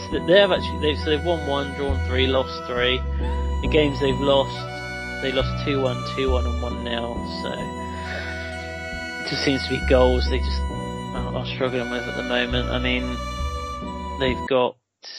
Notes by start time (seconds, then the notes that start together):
Already playing: F#3 B3 D4 B4 B5
0.11 E2 F#3 B3 E4 B4
0.56 E2 F#3 B3 E4 B4
1.03 F#5
1.88 E2 F#5
2.34 E5
2.77 C#2
3.20 F#3 B3 E4 B4 B5
3.63 B1 B2 F#3 B3 D4 B4 D5
4.08 B1 F#3 B3 D4 D5
4.55 F#5
4.61 E5
4.68 F#5
5.39 B1 A4 E5
5.85 D5
6.27 D2
6.71 F#3 B3 D4 D5 B5
7.15 E2 F#3 B3 E4 B4 E5
7.59 E2 F#3 B3 E4 B4
8.07 F#5
8.52 F#5
8.92 E2
9.82 C#2
10.25 F#3 B3 E4 B4 B5
10.69 B1 B2 F#3 B3 D4 B4 D5
11.15 B1 F#3 B3 D4 B4
11.63 F#5
12.50 B1 E5
12.98 D5
13.38 D2
13.82 F#3 B3 D4 B4
13.86 B5
14.26 E2 F#3 B3 E4 B4